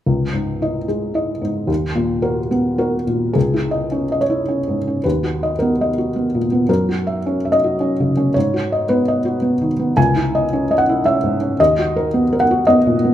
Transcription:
\new Staff \with { instrumentName = "Felt piano" } { \time 3/4 \key cis \dorian \tempo 4 = 110 << { r2. | r2. | gis'4. cis''4. | b'4 ais'4. r8 |
ais'4. dis''4. | cis''4 b'4. r8 | gis''4. fis''8 e''4 | dis''4. fis''8 dis''4 | } \\ { cis,8 gis,8 <e' dis''>8 gis8 <e' dis''>8 gis,8 | dis,8 ais,8 <fis' ais'>8 b8 <fis' ais'>8 ais,8 | \tuplet 3/2 { cis,8 e'8 dis''8 cis'8 dis''8 e'8 cis'8 gis,8 cis'8 } | \tuplet 3/2 { dis,8 fis'8 dis''8 b8 dis''8 fis'8 b8 ais,8 b8 } |
\tuplet 3/2 { fis,8 fis'8 e''8 cis'8 e''8 fis'8 cis'8 cis8 cis'8 } | \tuplet 3/2 { gis,8 fis'8 dis''8 b8 dis''8 fis'8 b8 dis8 b8 } | \tuplet 3/2 { cis,8 e'8 dis''8 cis'8 dis''8 e'8 cis'8 gis,8 cis'8 } | \tuplet 3/2 { dis,8 fis'8 ais'8 b8 ais'8 fis'8 b8 ais,8 b8 } | } >> }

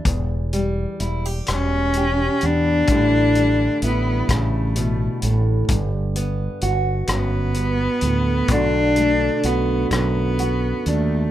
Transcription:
<<
  \new Staff \with { instrumentName = "Cello" } { \time 6/8 \key b \minor \tempo 4. = 42 r4. cis'4 d'8~ | d'4 b8 a4 r8 | r4. b4. | d'4 b8 b4 a8 | }
  \new Staff \with { instrumentName = "Steel-string acoustic guitar" } { \clef bass \time 6/8 \key b \minor << { g8 g8 e'16 g'8. g'8 b8 | <d g e'>8 g8 e'2 | r8 b8 fis'2 | <d a d' fis'>8 a8 fis'4 fis'8 d'8 | } \\ { e,4. b,4. | a,4. cis8 b,8 a,8 | g,4. fis,8 g,8 a,8 | b,4. fis,4. | } >> }
  \new Staff \with { instrumentName = "Fretless electric bass" } { \clef bass \time 6/8 \key b \minor e,,4 e,,8 e,,4 e,8 | a,,4 a,,8 a,,4 a,,8 | g,,4 g,,8 g,,4 d,8 | b,,4 b,,8 b,,4 dis,8 | }
  \new DrumStaff \with { instrumentName = "Drums" } \drummode { \time 6/8 <hh bd>8 hh8 hh8 <hh ss>8 hh8 hh8 | <hh bd>8 hh8 hh8 <hh bd ss>8 hh8 hh8 | <hh bd>8 hh8 hh8 <hh ss>8 hh8 hh8 | <hh bd>8 hh8 hh8 <hh bd ss>8 hh8 hh8 | }
>>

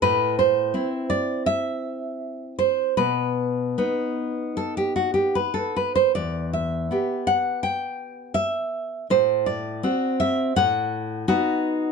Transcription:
\new Staff \with { instrumentName = "Nylon-string guitar" } { \time 4/4 \key e \minor \tempo 4 = 82 << { b'8 c''4 d''8 e''4. c''8 | b'2 a'16 g'16 fis'16 g'16 b'16 a'16 b'16 c''16 | d''8 e''4 fis''8 g''4 e''4 | c''8 d''4 e''8 fis''4 fis'4 | } \\ { a,4 <c' e'>2. | b,4 <b dis'>2. | e,4 <b g'>2. | a,4 <c' fis'>4 a,4 <b dis'>4 | } >> }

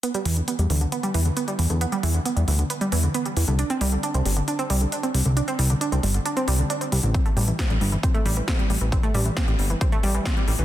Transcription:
<<
  \new Staff \with { instrumentName = "Synth pluck" } { \clef bass \time 4/4 \key e \minor \tempo 4 = 135 b16 g16 e16 d16 b16 g16 e16 d16 b16 g16 e16 d16 b16 g16 e16 d16 | b16 g16 e16 d16 b16 g16 e16 d16 b16 g16 e16 d16 b16 g16 e16 d16 | d'16 c'16 g16 d16 d'16 c'16 g16 d16 d'16 c'16 g16 d16 d'16 c'16 g16 d16 | d'16 c'16 g16 d16 d'16 c'16 g16 d16 d'16 c'16 g16 d16 d'16 c'16 g16 d16 |
c'16 a16 g16 e16 c'16 g16 g16 e16 c'16 a16 g16 e16 c'16 g16 g16 e16 | c'16 a16 g16 e16 c'16 g16 g16 e16 c'16 a16 g16 e16 c'16 g16 g16 e16 | }
  \new Staff \with { instrumentName = "Analog synth bass" } { \clef bass \time 4/4 \key e \minor r8 e,16 r8 e,16 d,16 r8. e,16 r8. e,16 e,16 | r8 e,16 r8 e,16 d,16 r8. e,16 r8. e,16 c,16 | r8 c,16 r8 c,16 g,,16 r8. c,16 r8. c,16 c,16 | r8 c,16 r8 c,16 g,,16 r8. c,16 r8. c,16 a,,16 |
r8 a,,16 r8 a,,16 g,,16 r8. a,,16 r8. a,,16 a,,16 | r8 a,,16 r8 a,,16 g,,16 r8. a,,16 r8. a,,16 b,,16 | }
  \new DrumStaff \with { instrumentName = "Drums" } \drummode { \time 4/4 hh16 hh16 hho16 hh16 hh16 hh16 hho16 hh16 hh16 hh16 hho16 hh16 hh16 hh16 hho16 hh16 | hh16 hh16 hho16 hh16 hh16 hh16 hho16 hh16 hh16 hh16 hho16 hh16 hh16 hh16 hho16 hh16 | hh16 hh16 hho16 hh16 hh16 hh16 hho16 hh16 hh16 hh16 hho16 hh16 hh16 hh16 hho16 hh16 | hh16 hh16 hho16 hh16 hh16 hh16 hho16 hh16 hh16 hh16 hho8 hh16 hh16 hho16 hh16 |
<hh bd>16 hh16 hho16 hh16 <hh bd sn>16 hh16 hho16 hh16 <hh bd>16 hh16 hho16 hh16 <hh bd sn>16 hh16 hho16 hh16 | <hh bd>16 hh16 hho16 hh16 <hh bd sn>16 hh16 hho16 hh16 <hh bd>16 hh16 hho16 hh16 <hh bd sn>16 hh16 hho16 hh16 | }
>>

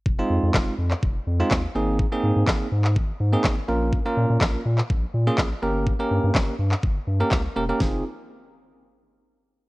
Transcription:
<<
  \new Staff \with { instrumentName = "Tine electric piano" } { \time 4/4 \key f \minor \tempo 4 = 124 r16 <aes c' ees' f'>4~ <aes c' ees' f'>16 r4 r16 <aes c' ees' f'>8 r16 <bes c' ees' aes'>8 | r16 <bes c' ees' aes'>4~ <bes c' ees' aes'>16 r4 r16 <bes c' ees' aes'>8 r16 <bes des' f' bes'>8 | r16 <bes des' f' bes'>4~ <bes des' f' bes'>16 r4 r16 <bes des' f' aes'>8 r16 <bes des' g' bes'>8 | r16 <bes des' g' bes'>4~ <bes des' g' bes'>16 r4 r16 <bes des' g' bes'>8 r16 <bes des' g' bes'>16 <bes des' g' bes'>16 |
<c' ees' f' aes'>8 r2. r8 | }
  \new Staff \with { instrumentName = "Analog synth bass" } { \clef bass \time 4/4 \key f \minor f,,8 f,16 f,16 f,,8 f,8 f,,8 f,8 ees,8 aes,,8~ | aes,,8 aes,16 aes,16 aes,,8 aes,8 aes,,8 aes,8 aes,,8 bes,,8~ | bes,,8 bes,16 bes,16 bes,,8 bes,8 bes,,8 bes,8 bes,,8 g,,8~ | g,,8 g,16 g,16 g,,8 g,8 g,,8 g,8 des,8 e,,8 |
f,,8 r2. r8 | }
  \new DrumStaff \with { instrumentName = "Drums" } \drummode { \time 4/4 bd4 <hc bd sn>8. hc16 bd4 <hc bd sn>4 | bd4 <hc bd sn>8. hc16 bd4 <hc bd sn>4 | bd4 <hc bd sn>8. hc16 bd4 <hc bd sn>4 | bd4 <hc bd sn>8. hc16 bd4 <hc bd sn>4 |
<bd sn>4 r4 r4 r4 | }
>>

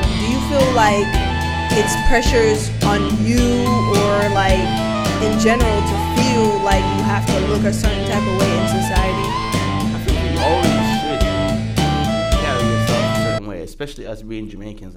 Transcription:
<<
  \new Staff \with { instrumentName = "Harmonica" } { \time 4/4 \key a \minor \tempo 4 = 107 r4 c'''16 d'''16 c'''16 a''16 g''16 a''16 a''4.~ | a''8 r2 c'''8 d'''16 c'''16 a''16 g''16 | a''16 g''16 e''16 dis''16 d''16 e''16 d''16 c''16 a'8 a'4.~ | a'4. r4 c''8 d''16 e''16 g''16 a''16 |
c'''8 c'''4 r4 a''16 g''16 e''16 a''16 g''16 e''16 | e''8 r8 g''8 e''8 d''4 e''4 | }
  \new Staff \with { instrumentName = "Distorted electric guitar" } { \clef bass \time 4/4 \key a \minor a,4 g,8 a,8 e4 a,8 r8 | g,8 a,8 d8 a,8 g8 a,8 a,8 a,8 | a,4 g,8 a,8 e4 a,8 r8 | g,8 a,8 d8 a,8 g8 a,8 a,8 a,8 |
a,4 g,8 a,8 e4 a,8 r8 | g,8 a,8 d8 a,8 g8 a,8 a,8 a,8 | }
  \new Staff \with { instrumentName = "Picked electric bass" } { \clef bass \time 4/4 \key a \minor a,,4 g,,8 a,,8 e,4 a,,8 r8 | g,,8 a,,8 d,8 a,,8 g,8 a,,8 a,,8 a,,8 | a,,4 g,,8 a,,8 e,4 a,,8 r8 | g,,8 a,,8 d,8 a,,8 g,8 a,,8 a,,8 a,,8 |
a,,4 g,,8 a,,8 e,4 a,,8 r8 | g,,8 a,,8 d,8 a,,8 g,8 a,,8 a,,8 a,,8 | }
  \new DrumStaff \with { instrumentName = "Drums" } \drummode { \time 4/4 <cymc bd>8 cymr8 <cymr sn>8 cymr8 <bd cymr>8 cymr8 <cymr sn>8 cymr8 | <bd cymr>8 cymr8 <cymr sn>8 cymr8 <bd cymr>8 cymr8 <cymr sn>8 cymr8 | <bd cymr>8 cymr8 <cymr sn>8 cymr8 <bd cymr>8 cymr8 <cymr sn>8 cymr8 | <bd cymr>8 cymr8 <cymr sn>8 cymr8 <bd cymr>8 cymr8 <cymr sn>8 cymr8 |
<bd cymr>8 cymr8 <cymr sn>8 cymr8 <bd cymr>8 cymr8 <cymr sn>8 cymr8 | <bd cymr>8 cymr8 <cymr sn>8 cymr8 <bd cymr>8 cymr8 <cymr sn>8 cymr8 | }
>>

